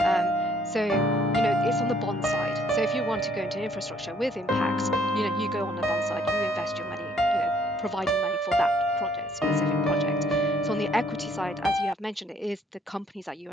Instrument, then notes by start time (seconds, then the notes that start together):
grand piano
Already playing: F3 G#3 D#4 D#5
0.00 F5
0.90 A#2 D3 G#3 D5
1.35 F5
2.24 D#5
2.69 D5
3.14 D5
4.49 G#2 G3 C4 C5
4.93 C5
5.83 D#5
6.27 D#5
7.18 F5
8.07 D5
8.52 F5
9.42 D3 D#3 G3 D#5
9.86 D5
10.31 D5
11.65 G5